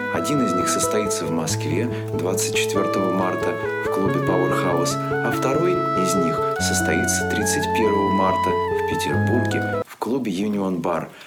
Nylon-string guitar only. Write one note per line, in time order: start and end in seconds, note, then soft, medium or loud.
0.00 1.45 G#2 medium
0.00 0.28 B4 medium
0.14 0.52 E4 medium
0.38 0.74 B3 medium
0.60 0.96 E4 medium
0.83 1.05 B4 medium
1.06 1.26 A4 soft
1.26 1.48 B4 medium
1.49 4.03 A2 medium
1.71 2.05 E4 medium
1.91 2.25 A3 medium
2.14 2.47 A4 medium
2.33 2.68 A3 medium
2.54 2.90 A4 medium
2.77 3.12 E4 medium
2.98 3.33 A3 medium
3.19 3.55 E4 medium
3.42 3.63 A4 medium
3.63 3.85 G#4 soft
3.85 4.07 A4 medium
4.06 6.52 C#3 medium
4.28 4.62 E4 medium
4.50 4.84 A3 medium
4.70 5.04 A4 medium
4.91 5.25 A3 medium
5.11 5.45 A4 medium
5.33 5.66 E4 medium
5.54 5.87 A3 medium
5.75 6.08 E4 medium
5.96 6.16 A4 medium
6.17 6.37 G#4 soft
6.38 6.58 A4 medium
6.59 9.08 F#2 medium
6.80 7.12 E4 medium
7.00 7.33 E5 medium
7.21 7.54 A4 medium
7.41 7.75 A3 medium
7.64 7.98 A4 medium
7.85 8.19 E4 medium
8.06 8.40 A3 medium
8.29 8.62 E5 medium
8.49 8.82 A4 medium
8.71 8.91 G#4 soft
8.92 9.12 A4 medium
9.13 9.82 G#2 medium
9.33 9.65 E4 medium
9.52 9.82 B3 medium
9.73 9.82 B4 medium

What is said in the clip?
Один из них состоится в Москве 24 марта в клубе Powerhouse, а второй из них состоится 31 марта в Петербурге в клубе Union Bar.